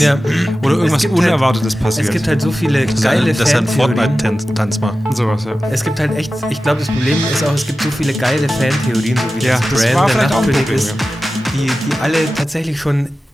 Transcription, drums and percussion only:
7.34 clap soft
7.34 closed hi-hat medium
7.46 closed hi-hat medium
7.57 open hi-hat loud
7.69 closed hi-hat medium
7.80 clap medium
7.80 closed hi-hat medium
7.92 closed hi-hat medium
7.92 mid tom medium
8.03 mid tom medium
8.03 open hi-hat medium
8.15 closed hi-hat medium
8.26 clap medium
8.26 closed hi-hat medium
8.38 closed hi-hat medium
8.49 mid tom medium
8.49 open hi-hat loud
8.61 closed hi-hat medium
8.72 clap medium
8.72 closed hi-hat medium
8.83 closed hi-hat medium
8.95 open hi-hat medium
9.06 closed hi-hat medium
9.18 clap medium
9.18 closed hi-hat medium
9.29 closed hi-hat medium
9.40 open hi-hat loud
9.52 closed hi-hat medium
9.63 clap medium
9.63 closed hi-hat medium
9.75 closed hi-hat medium
9.75 mid tom medium
9.86 mid tom medium
9.86 open hi-hat medium
9.98 closed hi-hat medium
10.09 clap medium
10.09 closed hi-hat medium
10.21 closed hi-hat medium
10.32 mid tom medium
10.32 open hi-hat loud
10.44 closed hi-hat medium
10.55 clap medium
10.55 closed hi-hat medium
10.67 closed hi-hat medium
10.78 open hi-hat loud
10.89 closed hi-hat medium
11.01 kick loud
11.01 clap medium
11.01 closed hi-hat medium
11.12 closed hi-hat medium
11.24 clap medium
11.24 open hi-hat loud
11.35 closed hi-hat medium
11.47 kick loud
11.47 clap medium
11.47 closed hi-hat medium
11.58 closed hi-hat medium
11.58 mid tom medium
11.69 clap medium
11.69 mid tom medium
11.69 open hi-hat loud
11.81 closed hi-hat medium
11.92 kick loud
11.92 clap medium
11.92 closed hi-hat medium
12.04 closed hi-hat medium
12.15 clap medium
12.15 mid tom medium
12.15 open hi-hat loud
12.27 closed hi-hat medium
12.38 kick loud
12.38 clap medium
12.38 closed hi-hat medium

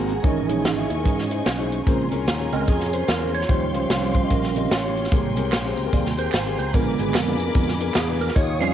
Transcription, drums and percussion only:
0.09 closed hi-hat medium
0.24 kick loud
0.24 closed hi-hat medium
0.49 closed hi-hat medium
0.65 snare loud
0.65 closed hi-hat medium
0.90 closed hi-hat medium
1.05 kick medium
1.05 closed hi-hat medium
1.18 snare soft
1.31 closed hi-hat medium
1.46 snare medium
1.46 closed hi-hat medium
1.72 closed hi-hat medium
1.87 kick loud
1.87 closed hi-hat medium
2.12 closed hi-hat medium
2.28 snare loud
2.28 closed hi-hat medium
2.52 closed hi-hat medium
2.67 kick medium
2.67 closed hi-hat medium
2.80 snare soft
2.93 closed hi-hat medium
3.08 snare medium
3.08 closed hi-hat medium
3.34 closed hi-hat medium
3.41 snare soft
3.49 kick loud
3.49 closed hi-hat medium
3.74 closed hi-hat medium
3.90 snare loud
3.90 closed hi-hat medium
4.15 kick medium
4.15 closed hi-hat medium
4.30 kick medium
4.30 closed hi-hat medium
4.43 snare soft
4.56 closed hi-hat medium
4.71 snare medium
4.71 closed hi-hat medium
4.97 closed hi-hat medium
5.04 snare soft
5.12 kick loud
5.12 closed hi-hat medium
5.12 tambourine medium
5.36 closed hi-hat medium
5.36 tambourine soft
5.52 snare loud
5.52 clap medium
5.52 closed hi-hat medium
5.52 tambourine medium
5.76 closed hi-hat medium
5.76 tambourine medium
5.92 kick medium
5.92 closed hi-hat medium
5.92 tambourine medium
6.06 snare soft
6.18 closed hi-hat medium
6.18 tambourine medium
6.32 snare medium
6.32 clap medium
6.32 closed hi-hat medium
6.32 tambourine medium
6.58 closed hi-hat medium
6.58 tambourine medium
6.73 kick loud
6.73 closed hi-hat medium
6.73 tambourine medium
6.98 closed hi-hat medium
6.98 tambourine soft
7.14 snare loud
7.14 clap medium
7.14 closed hi-hat medium
7.14 tambourine medium
7.38 closed hi-hat medium
7.38 tambourine medium
7.55 kick medium
7.55 closed hi-hat medium
7.55 tambourine medium
7.68 snare soft
7.80 closed hi-hat medium
7.80 tambourine medium
7.94 snare loud
7.94 clap medium
7.94 closed hi-hat medium
7.94 tambourine medium
8.21 closed hi-hat medium
8.21 tambourine medium
8.28 snare soft
8.36 kick loud
8.36 closed hi-hat medium
8.36 tambourine medium
8.61 closed hi-hat medium
8.61 tambourine soft

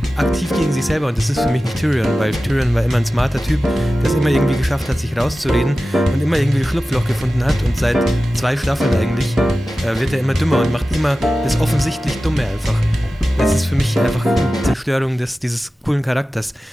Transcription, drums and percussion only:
0.04 hi-hat pedal medium
0.04 ride medium
0.22 ride soft
0.33 ride soft
0.43 snare soft
0.52 snare soft
0.62 hi-hat pedal soft
0.62 ride medium
0.79 ride soft
0.90 ride soft
1.20 hi-hat pedal medium
1.20 ride medium
1.36 ride soft
1.48 ride soft
1.65 snare soft
1.76 hi-hat pedal medium
1.76 ride medium
1.92 ride soft
2.04 ride medium
2.32 snare soft
2.32 hi-hat pedal medium
2.32 ride medium
2.49 kick soft
2.49 ride soft
2.62 ride medium
2.90 hi-hat pedal medium
2.90 ride medium
3.07 ride soft
3.19 ride soft
3.36 snare soft
3.48 hi-hat pedal medium
3.48 ride medium
3.65 ride soft
3.76 ride medium
4.05 hi-hat pedal soft
4.05 ride medium
4.22 ride soft
4.34 ride soft
4.51 snare soft
4.63 hi-hat pedal soft
4.63 ride medium
4.80 snare soft
4.80 ride soft
4.92 ride medium
5.20 hi-hat pedal medium
5.20 ride medium
5.37 ride soft
5.49 ride medium
5.78 hi-hat pedal medium
5.78 ride medium
6.06 ride medium
6.35 hi-hat pedal medium
6.35 ride medium
6.52 ride soft
6.63 ride medium
6.92 hi-hat pedal medium
6.92 ride medium
7.09 snare soft
7.09 ride soft
7.21 ride medium
7.49 snare soft
7.49 hi-hat pedal medium
7.49 ride medium
7.66 kick medium
7.66 ride soft
7.77 ride medium
8.07 hi-hat pedal medium
8.07 ride medium
8.24 ride soft
8.35 ride medium
8.63 hi-hat pedal medium
8.63 ride medium
8.81 snare soft
8.81 ride soft
8.92 ride medium
9.20 hi-hat pedal medium
9.20 ride medium
9.37 kick medium
9.37 ride soft
9.49 ride medium
9.66 snare soft
9.78 hi-hat pedal medium
9.78 ride medium
9.95 snare soft
9.95 ride soft
10.07 ride medium
10.35 hi-hat pedal medium
10.35 ride medium
10.53 ride soft
10.64 ride medium
10.81 kick medium
10.93 hi-hat pedal medium
10.93 ride medium
11.10 ride soft
11.22 ride medium
11.51 hi-hat pedal medium
11.51 ride medium
11.67 snare soft
11.67 ride soft
11.79 ride medium
12.08 snare soft
12.08 hi-hat pedal medium
12.08 ride medium
12.25 kick medium
12.25 ride soft
12.36 ride medium
12.65 hi-hat pedal medium
12.65 ride medium
12.82 kick soft
12.82 ride soft
12.94 ride medium
13.23 hi-hat pedal medium
13.23 ride medium
13.39 ride soft
13.51 ride medium
13.80 hi-hat pedal medium
13.80 ride medium
13.96 ride soft
14.08 ride medium
14.36 snare soft
14.36 hi-hat pedal medium
14.53 snare medium
14.64 kick medium
14.64 crash medium

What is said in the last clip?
aktiv gegen sich selber und das ist für mich nicht Tyrion, weil Tyrion war immer ein smarter Typ, der es immer irgendwie geschafft hat, sich rauszureden und immer irgendwie ein Schlupfloch gefunden hat und seit zwei Staffeln eigentlich äh, wird er immer dümmer und macht immer das offensichtlich Dumme einfach. Es ist für mich einfach eine Zerstörung des, dieses coolen Charakters.